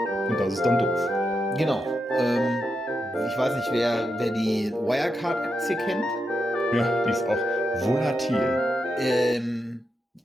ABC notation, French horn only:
X:1
M:3/4
L:1/16
Q:1/4=116
K:Cdor
V:1 name="French horn"
G,2 D,2 F,2 F,2 G,4 | E2 E2 E2 E2 =E2 E2 | D2 D2 D2 E2 F2 G2 | F D F D F D F D F D F D |
G F G F G F G F G F G F | C E C E B, C B, C F E F E |]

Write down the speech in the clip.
Und das ist dann doof. Genau. Ähm, ich weiß nicht, wer, wer die Wirecard-Aktie kennt. Ja, die ist auch volatil. Ähm,